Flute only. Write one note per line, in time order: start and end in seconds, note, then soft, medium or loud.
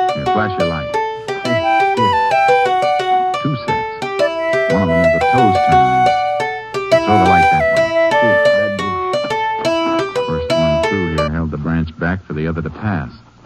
1.45 1.61 E5 medium
1.63 1.94 G5 medium
1.96 2.15 B5 medium
2.13 2.33 A5 loud
2.31 2.67 G5 medium
2.65 3.33 F#5 medium
4.20 4.26 D5 medium
4.37 4.84 E5 medium
4.87 5.23 E5 medium
5.21 5.40 G5 medium
5.38 6.57 F#5 loud
6.92 6.98 E5 loud
7.07 7.27 F#5 medium
7.25 7.62 G5 loud
7.60 7.93 E5 loud
7.94 8.10 E5 medium
8.12 8.76 D5 medium